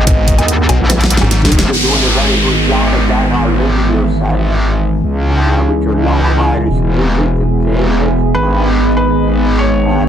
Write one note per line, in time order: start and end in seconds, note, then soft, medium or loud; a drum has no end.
0.00 1.68 D#3 medium
0.00 1.68 G#3 medium
0.00 0.36 B3 loud
0.00 1.71 B3 medium
0.00 1.71 D#4 medium
0.00 0.36 G#4 loud
0.00 1.72 G#4 medium
0.00 2.39 C#5 medium
0.00 0.36 D#5 loud
0.00 1.75 F#5 medium
0.07 0.37 G#1 loud
0.07 kick loud
0.07 closed hi-hat medium
0.28 kick medium
0.28 closed hi-hat medium
0.38 0.67 D#2 loud
0.38 0.50 B3 medium
0.38 0.50 G#4 medium
0.38 0.50 D#5 loud
0.38 closed hi-hat soft
0.38 low woodblock medium
0.48 closed hi-hat medium
0.69 0.78 B1 loud
0.69 closed hi-hat medium
0.69 low woodblock medium
0.80 1.20 A#1 loud
0.90 snare medium
0.90 closed hi-hat medium
1.01 snare medium
1.01 closed hi-hat soft
1.10 closed hi-hat medium
1.17 1.61 G#1 loud
1.17 snare medium
1.17 low woodblock medium
1.31 snare loud
1.31 closed hi-hat medium
1.42 kick medium
1.42 snare loud
1.52 kick loud
1.52 closed hi-hat medium
1.59 1.71 G#1 loud
1.59 snare loud
1.72 3.36 G#1 medium
1.72 3.36 D#3 medium
1.72 5.00 G#3 medium
1.72 5.70 B3 medium
1.72 5.00 B3 medium
1.72 downlifter medium
1.78 5.66 G#4 medium
2.01 10.08 G#5 medium
2.23 3.38 D#5 medium
3.38 5.02 G#1 medium
3.38 5.02 E3 medium
3.52 5.04 E5 medium
5.03 6.67 C#2 medium
5.03 6.67 C#3 medium
5.03 6.67 C#4 medium
5.03 7.36 C#4 medium
5.03 6.67 D#4 medium
5.03 8.31 E4 medium
5.03 6.67 G#4 medium
5.24 7.36 E3 medium
5.58 6.69 D#5 medium
6.69 8.33 E1 medium
6.69 10.08 G#3 medium
6.69 8.33 B3 medium
6.69 10.08 B3 medium
6.98 10.08 G#4 medium
7.18 8.35 E5 medium
8.34 9.98 G#1 medium
8.34 10.08 B3 medium
8.34 9.98 D#4 medium
8.34 8.89 B4 medium
8.43 10.00 D#5 medium
8.97 9.51 B4 medium
9.59 10.08 C#5 medium
10.00 10.08 G#1 medium
10.00 10.08 E4 medium